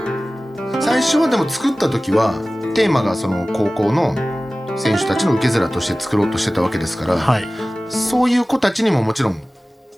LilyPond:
<<
  \new Staff \with { instrumentName = "Resonator guitar played with a steel bar" } { \time 12/8 \key c \major \tempo 4. = 117 r2 c'16 d'16 e'8 c'4 r2 | r1. | r2 e'16 f'16 g'8 e'4 r2 | r1. | }
  \new Staff \with { instrumentName = "Kora" } { \time 12/8 \key c \major << { c'4. r2 a'4 c'4. | a'4 a'4. r4 f''4 a'4. | c'4 c'4. r4 a'4 c'4. | a'4 a'4. r4 f''4 a'4. | } \\ { e'16 r1 r4. r16 | r1. | r1. | r1. | } >> }
  \new Staff \with { instrumentName = "Kora" } { \time 12/8 \key c \major c4 r8 g4 c'4 r8 c'4 c'4 | a,4 r8 e4 a4 r8 a4 a4 | c4 r8 g4 c'4 r8 c'4 c'4 | a,4 r8 e4 a4 r8 a4 a4 | }
>>